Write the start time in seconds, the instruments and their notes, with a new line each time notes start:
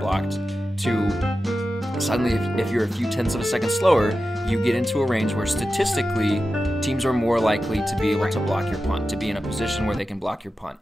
Already playing: grand piano D3 G3 C4 F4 A4
0.01 alto saxophone D4
0.11 upright bass G2, ride
0.35 ride
0.48 hi-hat pedal, ride
0.84 grand piano D3 G3 C4 F4 A4, alto saxophone F4, ride
1.07 upright bass F2, snare
1.21 upright bass G2, alto saxophone C4, ride
1.44 alto saxophone A#3, snare, ride
1.57 hi-hat pedal
1.81 alto saxophone C4, snare
1.93 grand piano D3 G3 C4 F4 A4, alto saxophone D4, ride
2.18 alto saxophone F4
2.29 upright bass G2, ride
2.53 grand piano E3 A3 D4 G4 A#4
2.67 hi-hat pedal
2.78 snare
2.90 snare
3.02 alto saxophone E4, snare
3.25 grand piano D3 G3 C4 F4 A#4, kick, crash
3.37 upright bass G2, alto saxophone A4
3.61 alto saxophone A#4, snare, ride
3.74 hi-hat pedal
3.98 grand piano F3 A#3 E4 A4 D5, alto saxophone A4, kick, ride
4.11 alto saxophone F4, ride
4.34 snare
4.47 upright bass G2, alto saxophone A#4, ride
4.74 alto saxophone C5
4.84 hi-hat pedal, ride
5.07 ride
5.20 grand piano D3 G3 C4 F4 A#4, alto saxophone D4, ride
5.43 upright bass D2
5.55 upright bass G2, alto saxophone G4, ride
5.68 snare
5.80 snare
5.92 alto saxophone F4, hi-hat pedal, ride
6.15 ride
6.29 grand piano D3 G3 C4 F4 A4, alto saxophone E4, ride
6.54 alto saxophone D4
6.65 upright bass F2, ride
7.01 ride
7.38 tenor saxophone D3, grand piano E3 D4 G4 A4 A#4, alto saxophone D4, hi-hat pedal, ride
7.62 snare, ride
7.74 upright bass G2, tenor saxophone G3, alto saxophone G4, ride
7.98 tenor saxophone A3, alto saxophone A4, kick, ride
8.10 hi-hat pedal
8.34 grand piano D3 G3 C4 F4 A4, tenor saxophone G3, alto saxophone G4, ride
8.47 tenor saxophone F3, alto saxophone F4, ride
8.60 snare
8.71 upright bass F2, tenor saxophone D3, alto saxophone D4, snare
8.83 upright bass D2, grand piano E3 A3 D4 G4 A#4, ride
9.20 hi-hat pedal, ride
9.43 grand piano D3 G3 C4 F4 A4, ride
9.57 tenor saxophone F3, alto saxophone F4, ride
9.80 kick
9.93 upright bass G1, tenor saxophone C3, ride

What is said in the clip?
blocked to suddenly if, if you're a few tenths of a second slower you get into a range where statistically teams are more likely to be able to block your punt to be in a position where they can block your punt.